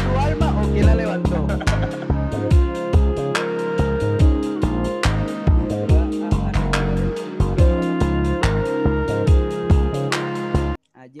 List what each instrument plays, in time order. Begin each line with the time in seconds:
Already playing: slap bass F#1, ambient pad F#3 C#4 D#4 G#4 A#4, fm electric piano G#3 D#4 F#4 A#4
0.22 closed hi-hat
0.40 slap bass C#2, closed hi-hat
0.63 closed hi-hat
0.80 ambient pad C#3 G#3 F4 C5, fm electric piano F3 C#4 D#4 C5, kick, closed hi-hat
1.06 closed hi-hat
1.24 slap bass C#2, closed hi-hat
1.49 closed hi-hat
1.66 slap bass G#1, clap, closed hi-hat
1.91 closed hi-hat
2.09 slap bass C#2, alto saxophone D#4
2.32 slap bass G#2, closed hi-hat
2.51 alto saxophone F4, kick, closed hi-hat
2.75 closed hi-hat
2.93 slap bass C#2, alto saxophone G#4, kick, closed hi-hat
3.17 slap bass C#3, closed hi-hat
3.36 alto saxophone A#4, clap, closed hi-hat
3.59 closed hi-hat
3.78 slap bass C#2, closed hi-hat
4.00 slap bass G#2, closed hi-hat
4.19 fm electric piano G#3 C#4 D#4 C5, ambient pad A#3 C#4, alto saxophone G#4, kick, closed hi-hat
4.43 closed hi-hat
4.56 alto saxophone F#4
4.61 slap bass A#1, alto saxophone F4, closed hi-hat
4.84 muted slap bass stroke, closed hi-hat
5.04 slap bass G#1, alto saxophone D#4, clap, closed hi-hat
5.28 closed hi-hat
5.47 slap bass A#1, kick
5.70 slap bass G#2, closed hi-hat
5.88 ambient pad F#3 D#4 G#4 A#4, fm electric piano G#3 D#4 F#4 A#4, kick, closed hi-hat
6.12 closed hi-hat
6.31 slap bass F#1, closed hi-hat
6.54 slap bass F#1, clap, closed hi-hat
6.74 clap, closed hi-hat
6.97 closed hi-hat
7.16 closed hi-hat
7.39 slap bass F#1, closed hi-hat
7.57 ambient pad C#3 G#3 F4 C5, fm electric piano F3 C#4 D#4 C5, alto saxophone F4, kick, closed hi-hat
7.82 closed hi-hat
8.00 slap bass C#2, closed hi-hat
8.25 closed hi-hat
8.42 slap bass G#1, alto saxophone A#4, clap, closed hi-hat
8.65 closed hi-hat
8.85 slap bass C#2
9.08 slap bass G#2, closed hi-hat
9.27 alto saxophone G#4, kick, closed hi-hat
9.51 closed hi-hat
9.70 slap bass C#2, kick, closed hi-hat
9.93 slap bass C#3, closed hi-hat
10.11 alto saxophone F4, clap, closed hi-hat
10.35 closed hi-hat
10.54 slap bass C#2, closed hi-hat